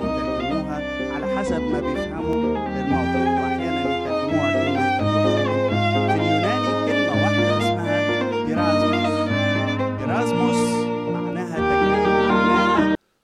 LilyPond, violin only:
\new Staff \with { instrumentName = "Violin" } { \time 6/8 \key c \minor \tempo 4. = 84 ees''8. f''16 ees''8 d''4 c''8 | b'8. c''16 d''8 bes'8. aes'16 g'8 | g''8. aes''16 g''8 f''4 ees''8 | e''8. f''16 g''8 ees''8. d''16 c''8 |
\key ees \major f''8. g''16 f''8 ees''4 d''8 | d''8. ees''16 f''8 d''8. c''16 bes'8 | ees''8. f''16 ees''8 d''8. d''16 c''8 | bes'2~ bes'8 r8 |
bes'2. | }